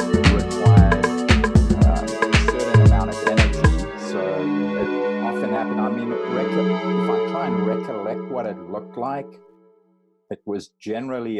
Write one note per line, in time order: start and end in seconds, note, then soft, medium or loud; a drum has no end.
0.00 1.54 B3 medium
0.00 1.53 F#4 medium
0.00 1.53 A4 medium
0.00 1.54 D5 medium
0.13 high conga medium
0.13 shaker medium
0.25 kick loud
0.25 clap medium
0.25 low conga medium
0.25 shaker medium
0.39 high conga soft
0.39 shaker medium
0.51 open hi-hat medium
0.51 shaker loud
0.66 mid tom loud
0.66 shaker medium
0.77 kick loud
0.77 low conga medium
0.77 shaker medium
0.92 cross-stick loud
0.92 shaker soft
1.03 cross-stick loud
1.03 open hi-hat medium
1.03 shaker medium
1.18 shaker medium
1.29 kick loud
1.29 clap medium
1.29 high conga medium
1.29 shaker medium
1.44 cross-stick loud
1.44 shaker medium
1.55 3.36 A3 medium
1.55 3.36 E4 medium
1.55 3.36 G#4 medium
1.55 3.88 C#5 medium
1.55 kick loud
1.55 open hi-hat medium
1.55 high conga medium
1.55 shaker medium
1.70 high conga medium
1.70 shaker medium
1.81 kick loud
1.81 shaker medium
1.96 shaker medium
2.08 open hi-hat soft
2.08 shaker medium
2.22 cross-stick loud
2.22 shaker medium
2.34 kick medium
2.34 clap loud
2.34 shaker medium
2.48 cross-stick loud
2.48 shaker medium
2.59 open hi-hat medium
2.59 shaker medium
2.74 cross-stick medium
2.74 mid tom loud
2.74 shaker medium
2.86 kick loud
2.86 shaker medium
3.00 shaker soft
3.12 open hi-hat medium
3.12 shaker medium
3.26 cross-stick loud
3.26 shaker medium
3.38 3.90 D#3 medium
3.38 3.90 D#4 medium
3.38 3.90 G4 medium
3.38 kick loud
3.38 clap medium
3.38 shaker medium
3.53 shaker medium
3.64 kick loud
3.64 cross-stick loud
3.64 open hi-hat medium
3.64 shaker medium
3.78 shaker soft
3.90 5.97 G#3 medium
3.90 5.97 D4 medium
3.90 5.97 F#4 medium
3.90 5.97 B4 medium
5.99 9.04 F#3 medium
5.99 9.04 E4 medium
5.99 9.04 G#4 medium
5.99 9.04 A4 medium